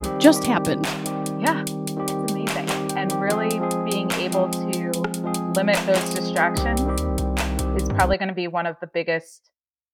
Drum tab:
HH |x---x---x---x---x---x---x---x---|x---x---x---x---x---x---x---x---|x---x---x---x---x---x---x---x---|x---x---x---x---x---xxxxx---x---|
CP |----------------x---------------|----------------x---x-----------|----------------x---------------|----------------x---x-----------|
SD |--------------------------------|--------------------------------|--------------------------------|--r-----------------------------|

HH |x---x---x---x---x---x---x---x---|
CP |----------------x---------------|
SD |--------------------------------|